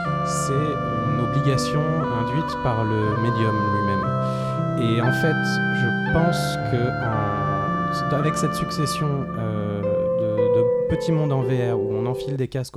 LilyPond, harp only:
\new Staff \with { instrumentName = "Harp" } { \clef bass \time 3/4 \key d \dorian \tempo 4 = 59 d,8 b,8 d8 b8 d'4 | c,8 g,8 c8 e8 g4 | d,8 a,8 d8 f8 a4 | r8 c''8 b'8 a'8 g'4 | }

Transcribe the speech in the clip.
c'est une obligation induite par le médium lui-même. Et en fait, je pense que en, avec cette succession euh, de, de petits mondes en VR où on enfile des casques